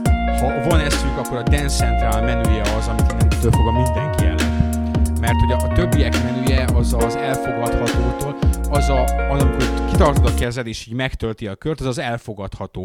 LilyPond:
<<
  \new Staff \with { instrumentName = "Harp" } { \time 4/4 \key bes \minor \tempo 4 = 138 f''8 des''8 bes'8 f'8 des'2 | f''8 des''8 bes'8 f'8 des'2 | bes''8 ees''8 ges'8 ees'8 bes2 | bes''8 ees''8 ges'8 ees'8 bes2 |
f''8 des''8 bes'8 f'8 des'2 | f''8 des''8 bes'8 f'8 des'2 | }
  \new Staff \with { instrumentName = "Felt piano" } { \time 4/4 \key bes \minor r1 | r1 | r1 | r1 |
<bes des' f' bes'>4 r8 <bes des' f' c''>4. r4 | r4. <bes des' f' a'>4. r4 | }
  \new Staff \with { instrumentName = "808-style bass" } { \clef bass \time 4/4 \key bes \minor bes,,8. c,16 r8 bes,,4 r8. bes,,8. | bes,,4. bes,,4~ bes,,16 bes,,8 des,16 des,8 | ees,4 ees16 ees,16 ees,4.~ ees,16 ees,8. | ees,4 bes,8 ees,8 f,16 r8 ees,8 ees,16 bes,,8 |
r2 r32 bes,,16. r8. bes,,8. | bes,,4. bes,,4~ bes,,16 bes,,8 des,16 des,8 | }
  \new DrumStaff \with { instrumentName = "Drums" } \drummode { \time 4/4 <hh bd>8. hh16 r8 <hh bd>8 <hc hh sn>8. hh16 r16 bd16 hh16 hh16 | hh8. hh16 r8 <hh bd>8 <hc sn>8. <hh bd>16 <hh ss>16 <hh bd>16 <hho sn>16 hh16 | <hh bd>8. hh16 r8 <hh bd>8 <hc hh sn>8. hh16 r16 bd16 hh16 hh16 | hh8. hh16 r16 ss16 <hh bd>8 <hc sn>8. <hh bd>16 ss16 <hh bd>8 hh16 |
hh8. hh16 r8 hh8 <hc hh sn>8. hh16 r16 bd16 hh16 hh16 | hh8. hh16 r8 <hh bd>8 <hc sn>8. <hh bd>16 <hh ss>16 <hh bd>16 <hho sn>16 hh16 | }
>>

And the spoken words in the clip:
ha van eszük, akkor a Dance Central menüje az, amit innentől fogva mindenki ellop. Mert hogy a, a többiek menüje az az elfogadhatótól, az, a, az amikor kitartod a kezed és így megtölti a kört, az az elfogadható